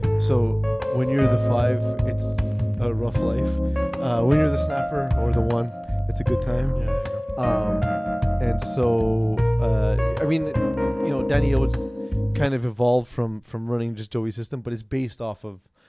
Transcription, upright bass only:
X:1
M:4/4
L:1/8
Q:"Swing 16ths" 1/4=77
K:Dblyd
V:1 name="Upright bass" clef=bass
A,,,2 z =A,,,2 _A,,, A,, A,,, | D,,2 z E,, z D,, z G,,, | F,,,2 z _G,,, z F,,, z =A,,, | B,,,2 z C,, z B,,, z A,,, |]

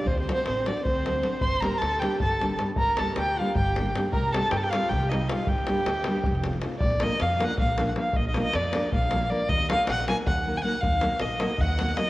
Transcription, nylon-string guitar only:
X:1
M:7/8
L:1/8
Q:1/4=156
K:none
V:1 name="Nylon-string guitar"
z [^F,A,D^F] z [F,A,DF] z [F,A,DF] [F,A,DF] | z [G,_B,DG] z [G,B,DG] z [G,B,DG] [G,B,DG] | z [G,_B,DG] z [G,B,DG] z [G,B,DG] [G,B,DG] | z [G,C_EG] z [G,CEG] z [G,CEG] [G,CEG] |
z [G,_B,DG] z [G,B,DG] z [A,C_EF] [A,CEF] | z [F,_B,DF_B] z [F,B,DFB] z [F,B,DFB] [F,B,DFB] | z [F,_B,DF_B] z [F,B,DFB] z [F,B,DFB] [F,B,DFB] | z [_G,_B,_E_G_B] z [G,B,EGB] z [G,B,EGB] [G,B,EGB] |
z [_G,_B,_E_G_B] z [G,B,EGB] z [G,B,EGB] [G,B,EGB] |]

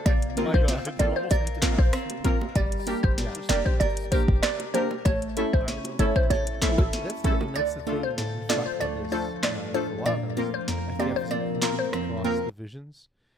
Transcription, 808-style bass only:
X:1
M:4/4
L:1/16
Q:1/4=96
K:Dm
V:1 name="808-style bass" clef=bass
B,,,3 B,,,2 z A,,, z B,,,3 B,,, z4 | G,,,3 G,,,2 z F,,, z G,,,3 G,,, z4 | A,,,3 A,,,2 z G,,, z A,,,3 A,,, z4 | z16 |
z16 |]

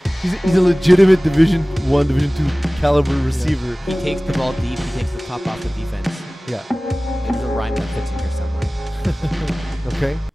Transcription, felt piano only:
X:1
M:4/4
L:1/16
Q:"Swing 16ths" 1/4=70
K:Ebdor
V:1 name="Felt piano"
z2 [G,DF]12- [G,DF]2- | [G,DF]2 [G,DF]12- [G,DF] [CDB]- | [CDB]2 [CDA]12- [CDA]2 |]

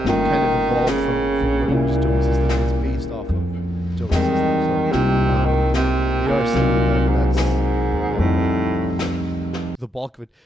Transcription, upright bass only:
X:1
M:4/4
L:1/8
Q:"Swing" 1/4=74
K:Cphr
V:1 name="Upright bass" clef=bass
G,,,3 B,,, C,,3 z | F,,2 =E,,2 C,,3 z | C,,3 E,, F,,4 |]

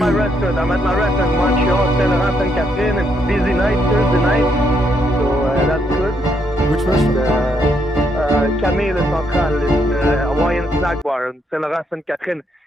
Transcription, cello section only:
X:1
M:4/4
L:1/8
Q:1/4=87
K:Bmix
V:1 name="Cello section" clef=bass
B,,8 | B,,8 | =D, D, D, D, D, D, D, D, | =D, D, D, D, D, D, D, D, |]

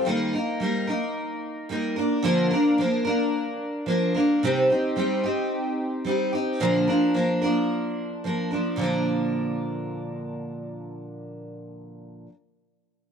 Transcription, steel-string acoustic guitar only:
X:1
M:4/4
L:1/8
Q:"Swing 16ths" 1/4=110
K:Bb
V:1 name="Steel-string acoustic guitar"
[E,G,B,EB] [B,EB] [G,B,EB] [B,EB]3 [G,B,EB] [B,DB] | [D,F,B,DB] [B,DB] [F,B,DB] [B,DB]3 [F,B,DB] [B,DB] | [C,G,CEG] [CEG] [G,CEG] [CEG]3 [G,CEG] [CEG] | [B,,D,F,B,DB] [F,B,DB] [F,B,DB] [F,B,DB]3 [F,B,DB] [F,B,DB] |
[B,,D,F,B,DB]8- | [B,,D,F,B,DB]8 |]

